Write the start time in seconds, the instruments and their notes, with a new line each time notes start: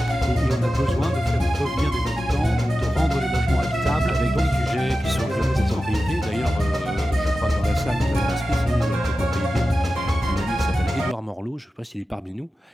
Already playing: fingered electric bass A#1, nylon-string guitar A#2, accordion F#5
0.09 nylon-string guitar G#3 C#4 F4, accordion F5, closed hi-hat
0.20 fingered electric bass A#1, kick, cross-stick
0.35 nylon-string guitar F2, fingered electric bass A#2, accordion D#5, kick, closed hi-hat
0.50 accordion C#5, cross-stick
0.61 nylon-string guitar G#3 C#4 F4, accordion C5, closed hi-hat
0.73 kick, cross-stick, closed hi-hat
0.88 fingered electric bass F2, nylon-string guitar A#2 G#3 C#4 F4, accordion C#5, kick, closed hi-hat
1.02 accordion C#5, cross-stick
1.13 accordion F5, closed hi-hat
1.24 fingered electric bass A#2, kick, cross-stick, closed hi-hat
1.40 nylon-string guitar F2 G#3 C#4 F4, fingered electric bass F2, accordion G#5, kick, closed hi-hat
1.54 cross-stick
1.65 nylon-string guitar G#3 C#4 F4, accordion C6, closed hi-hat
1.76 fingered electric bass F2, nylon-string guitar F#3 C#4 F4, accordion C#6, kick, cross-stick
1.92 fingered electric bass A#1, nylon-string guitar A#2, accordion C6, kick, closed hi-hat
2.05 accordion A#5, cross-stick
2.17 nylon-string guitar F#3 C#4 F4, accordion G#5, closed hi-hat
2.28 fingered electric bass A#1, kick, cross-stick
2.43 nylon-string guitar A#2, fingered electric bass A#2, accordion F#5, kick, closed hi-hat
2.57 accordion F5, cross-stick
2.69 nylon-string guitar F#3 C#4 F4, accordion D#5, closed hi-hat
2.81 kick, cross-stick
2.95 fingered electric bass C#2, nylon-string guitar A#2 F#3 C#4 F4, accordion F5, kick, closed hi-hat
3.09 accordion F5, cross-stick
3.20 accordion F#5, closed hi-hat
3.32 fingered electric bass A#2, kick, cross-stick
3.47 fingered electric bass C#2, nylon-string guitar A#2 F#3 C#4 F4, accordion F5, kick, closed hi-hat
3.62 cross-stick
3.72 nylon-string guitar F#3 C#4 F4, accordion E5, closed hi-hat
3.84 fingered electric bass A#1, nylon-string guitar G3 A#3 E4, kick, cross-stick
4.00 fingered electric bass C2, nylon-string guitar C3, kick, closed hi-hat
4.14 cross-stick, closed hi-hat
4.26 nylon-string guitar G3 A#3 E4, closed hi-hat
4.35 fingered electric bass C2, accordion F5, kick, cross-stick
4.52 nylon-string guitar G2, fingered electric bass C3, kick, closed hi-hat
4.66 cross-stick
4.77 nylon-string guitar G3 A#3 E4, accordion G5, closed hi-hat
4.89 kick, cross-stick, closed hi-hat
5.04 fingered electric bass G2, nylon-string guitar C3 G3 A#3 E4, accordion E5, kick, closed hi-hat
5.18 accordion D5, cross-stick
5.29 accordion C5, closed hi-hat
5.39 fingered electric bass C3, kick, cross-stick, closed hi-hat
5.56 fingered electric bass G2, nylon-string guitar G2 G3 A#3 E4, accordion G5, kick, closed hi-hat
5.70 cross-stick
5.81 accordion A5, closed hi-hat
5.91 fingered electric bass G2, nylon-string guitar D#3 A3 C4, accordion A#5, kick, cross-stick
6.07 nylon-string guitar F2, fingered electric bass F2, accordion A5, kick, closed hi-hat
6.22 accordion F#5, cross-stick
6.33 nylon-string guitar D#3 A3 C4, accordion F5, closed hi-hat
6.43 fingered electric bass F2, kick, cross-stick
6.59 nylon-string guitar C3, fingered electric bass F3, accordion D#5, kick, closed hi-hat
6.73 cross-stick
6.84 nylon-string guitar D#3 A3 C4, accordion F#5, closed hi-hat
6.97 accordion F5, kick, cross-stick
7.11 fingered electric bass C2, nylon-string guitar F2 D#3 A3 C4, accordion D#5, kick, closed hi-hat
7.26 cross-stick
7.36 fingered electric bass D#1, closed hi-hat
7.49 kick, cross-stick
7.63 fingered electric bass F1, nylon-string guitar C3 D#3 A3 C4, accordion F5, kick, closed hi-hat
7.77 cross-stick
7.88 fingered electric bass A1, accordion A5, closed hi-hat
8.00 nylon-string guitar F3 G#3 C#4, accordion A#5, kick, cross-stick
8.14 fingered electric bass A#1, nylon-string guitar A#2, cavaquinho A#4 C#5 F5 G#5, accordion G#5, kick, closed hi-hat
8.28 accordion F#5, cross-stick, closed hi-hat
8.39 cavaquinho A#4 C#5 F5 G#5, accordion F5, closed hi-hat
8.50 fingered electric bass A#1, nylon-string guitar F3 G#3 C#4, cavaquinho A#4 C#5 F5 G#5, kick, cross-stick
8.66 nylon-string guitar F2, fingered electric bass A#2, accordion D#5, kick, closed hi-hat
8.80 accordion C#5, cavaquinho C#5 F5 G#5, cross-stick
8.92 nylon-string guitar F3 G#3 C#4, cavaquinho A#4 C#5 F5 G#5, accordion C5, closed hi-hat
9.04 cavaquinho A#4 C#5 F5 G#5, kick, cross-stick, closed hi-hat
9.18 fingered electric bass F2, nylon-string guitar A#2 F3 G#3 C#4, cavaquinho A#4 C#5 F5 G#5, accordion C#5, kick, closed hi-hat
9.32 accordion C#5, cross-stick
9.43 cavaquinho A#4 C#5 F5 G#5, accordion F5, closed hi-hat
9.54 fingered electric bass A#2, nylon-string guitar F3 G#3 C#4, cavaquinho C#5 F5 G#5, kick, cross-stick, closed hi-hat
9.70 fingered electric bass F2, nylon-string guitar F2, accordion G#5, kick, closed hi-hat
9.84 cavaquinho C#5 F5 G#5, cross-stick
9.95 nylon-string guitar F3 G#3 C#4, cavaquinho A#4 C#5 F5 G#5, accordion C6, closed hi-hat
10.06 fingered electric bass F2, cavaquinho C#5 F5 G#5, accordion C#6, kick, cross-stick
10.21 fingered electric bass F#1, nylon-string guitar F#2 F3 A#3 C#4, cavaquinho F#4 A#4 C#5 F5, accordion C6, kick, closed hi-hat
10.36 accordion A#5, cross-stick
10.47 nylon-string guitar F3 A#3 C#4, cavaquinho F#4 A#4 C#5 F5, accordion G#5, closed hi-hat
10.57 fingered electric bass F#1, cavaquinho F#4 A#4 C#5 F5, kick, cross-stick
10.73 fingered electric bass F#2, nylon-string guitar C#3, accordion F#5, kick, closed hi-hat
10.87 cavaquinho A#4 C#5 F5, accordion F5, cross-stick
10.98 nylon-string guitar F3 A#3 C#4, cavaquinho F#4 A#4 C#5 F5, accordion D#5, closed hi-hat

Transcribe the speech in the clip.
et, et, on a besoin de faire revenir des habitants, donc de rendre les logements habitables. Avec donc des sujets qui sont liés aux copropriétés. D'ailleurs, je crois que dans la salle, nous avons un spécialiste de la copropriété, un ami qui s'appelle Édouard Morlot, je ne sais pas s'il est parmi nous,